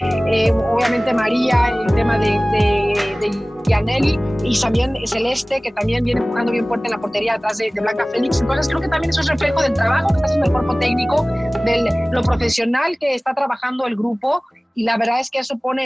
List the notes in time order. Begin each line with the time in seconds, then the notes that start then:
Already playing: F#1 E3 F#3 A3 C#4 E4 F#4 G#4 F#5
0.11 E5, closed hi-hat
0.46 C#5, kick, closed hi-hat
0.81 E5, clap, closed hi-hat
1.18 closed hi-hat
1.51 kick, closed hi-hat
1.56 F#5
1.86 G#1 D#3 F#3 G#3 B3, kick, closed hi-hat
1.92 D#4 G#4 G#5
2.25 closed hi-hat
2.60 kick, closed hi-hat
2.95 clap, closed hi-hat
3.32 closed hi-hat
3.65 A1, kick, closed hi-hat
4.00 G#1 F#3 G#3 B3, kick, closed hi-hat
4.05 D#4 G#4
4.39 closed hi-hat
4.74 kick, closed hi-hat
5.09 cross-stick, closed hi-hat
5.47 F#1, closed hi-hat
5.81 A1, closed hi-hat
6.13 F#3 G#3 B3
6.20 D#4 F#4
7.79 G#4 D#5
7.98 G#4 C#5
8.15 F#4 B4
8.29 C#2 C#3 B3 C#4 E4, kick, closed hi-hat
8.33 C#4 E4 G#4
8.68 closed hi-hat
9.03 D#2, closed hi-hat
9.38 cross-stick, closed hi-hat
9.43 C#5
9.76 F#2 E5, closed hi-hat
10.09 F2, kick, closed hi-hat
10.14 D#5
10.42 F#3 B3 C#5, kick, closed hi-hat
10.46 E2 D3 G#3 D4 E4 D5
10.51 G#4
10.82 F#5, closed hi-hat
11.12 D#5
11.17 B1 E5, closed hi-hat
11.52 E5, cross-stick, closed hi-hat
11.89 E2, closed hi-hat
12.23 E2, kick, closed hi-hat